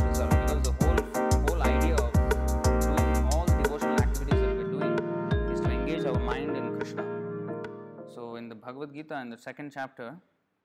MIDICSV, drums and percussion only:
0, 0, Header, 1, 2, 480
1, 0, Start_track
1, 0, Tempo, 666667
1, 1185, Time_signature, 4, 2, 24, 8
1, 7640, End_track
2, 0, Start_track
2, 0, Title_t, "Drums"
2, 105, Note_on_c, 9, 82, 84
2, 177, Note_off_c, 9, 82, 0
2, 223, Note_on_c, 9, 82, 69
2, 226, Note_on_c, 9, 36, 89
2, 295, Note_off_c, 9, 82, 0
2, 298, Note_off_c, 9, 36, 0
2, 344, Note_on_c, 9, 82, 54
2, 416, Note_off_c, 9, 82, 0
2, 465, Note_on_c, 9, 42, 78
2, 465, Note_on_c, 9, 82, 52
2, 537, Note_off_c, 9, 42, 0
2, 537, Note_off_c, 9, 82, 0
2, 581, Note_on_c, 9, 82, 63
2, 582, Note_on_c, 9, 36, 90
2, 653, Note_off_c, 9, 82, 0
2, 654, Note_off_c, 9, 36, 0
2, 704, Note_on_c, 9, 37, 101
2, 704, Note_on_c, 9, 82, 67
2, 776, Note_off_c, 9, 37, 0
2, 776, Note_off_c, 9, 82, 0
2, 825, Note_on_c, 9, 82, 55
2, 897, Note_off_c, 9, 82, 0
2, 946, Note_on_c, 9, 42, 81
2, 946, Note_on_c, 9, 82, 57
2, 1018, Note_off_c, 9, 42, 0
2, 1018, Note_off_c, 9, 82, 0
2, 1064, Note_on_c, 9, 37, 94
2, 1065, Note_on_c, 9, 82, 73
2, 1136, Note_off_c, 9, 37, 0
2, 1137, Note_off_c, 9, 82, 0
2, 1185, Note_on_c, 9, 82, 72
2, 1257, Note_off_c, 9, 82, 0
2, 1304, Note_on_c, 9, 82, 54
2, 1376, Note_off_c, 9, 82, 0
2, 1424, Note_on_c, 9, 42, 68
2, 1424, Note_on_c, 9, 82, 51
2, 1426, Note_on_c, 9, 37, 89
2, 1496, Note_off_c, 9, 42, 0
2, 1496, Note_off_c, 9, 82, 0
2, 1498, Note_off_c, 9, 37, 0
2, 1544, Note_on_c, 9, 36, 90
2, 1544, Note_on_c, 9, 82, 78
2, 1616, Note_off_c, 9, 36, 0
2, 1616, Note_off_c, 9, 82, 0
2, 1663, Note_on_c, 9, 37, 100
2, 1664, Note_on_c, 9, 82, 78
2, 1735, Note_off_c, 9, 37, 0
2, 1736, Note_off_c, 9, 82, 0
2, 1787, Note_on_c, 9, 82, 55
2, 1859, Note_off_c, 9, 82, 0
2, 1904, Note_on_c, 9, 42, 78
2, 1904, Note_on_c, 9, 82, 55
2, 1976, Note_off_c, 9, 42, 0
2, 1976, Note_off_c, 9, 82, 0
2, 2026, Note_on_c, 9, 82, 81
2, 2098, Note_off_c, 9, 82, 0
2, 2144, Note_on_c, 9, 82, 72
2, 2216, Note_off_c, 9, 82, 0
2, 2266, Note_on_c, 9, 82, 53
2, 2338, Note_off_c, 9, 82, 0
2, 2387, Note_on_c, 9, 42, 79
2, 2387, Note_on_c, 9, 82, 57
2, 2459, Note_off_c, 9, 42, 0
2, 2459, Note_off_c, 9, 82, 0
2, 2503, Note_on_c, 9, 36, 94
2, 2503, Note_on_c, 9, 82, 65
2, 2575, Note_off_c, 9, 36, 0
2, 2575, Note_off_c, 9, 82, 0
2, 2625, Note_on_c, 9, 37, 107
2, 2625, Note_on_c, 9, 82, 65
2, 2697, Note_off_c, 9, 37, 0
2, 2697, Note_off_c, 9, 82, 0
2, 2745, Note_on_c, 9, 82, 55
2, 2817, Note_off_c, 9, 82, 0
2, 2865, Note_on_c, 9, 37, 96
2, 2866, Note_on_c, 9, 36, 99
2, 2866, Note_on_c, 9, 42, 83
2, 2866, Note_on_c, 9, 82, 59
2, 2937, Note_off_c, 9, 37, 0
2, 2938, Note_off_c, 9, 36, 0
2, 2938, Note_off_c, 9, 42, 0
2, 2938, Note_off_c, 9, 82, 0
2, 2986, Note_on_c, 9, 82, 70
2, 3058, Note_off_c, 9, 82, 0
2, 3105, Note_on_c, 9, 36, 124
2, 3177, Note_off_c, 9, 36, 0
2, 3584, Note_on_c, 9, 37, 100
2, 3656, Note_off_c, 9, 37, 0
2, 3826, Note_on_c, 9, 36, 86
2, 3898, Note_off_c, 9, 36, 0
2, 4068, Note_on_c, 9, 36, 90
2, 4140, Note_off_c, 9, 36, 0
2, 4424, Note_on_c, 9, 36, 90
2, 4496, Note_off_c, 9, 36, 0
2, 4546, Note_on_c, 9, 37, 100
2, 4618, Note_off_c, 9, 37, 0
2, 4905, Note_on_c, 9, 37, 92
2, 4977, Note_off_c, 9, 37, 0
2, 5504, Note_on_c, 9, 37, 97
2, 5576, Note_off_c, 9, 37, 0
2, 6466, Note_on_c, 9, 38, 50
2, 6538, Note_off_c, 9, 38, 0
2, 6586, Note_on_c, 9, 38, 56
2, 6658, Note_off_c, 9, 38, 0
2, 6705, Note_on_c, 9, 38, 82
2, 6777, Note_off_c, 9, 38, 0
2, 6827, Note_on_c, 9, 38, 78
2, 6899, Note_off_c, 9, 38, 0
2, 7640, End_track
0, 0, End_of_file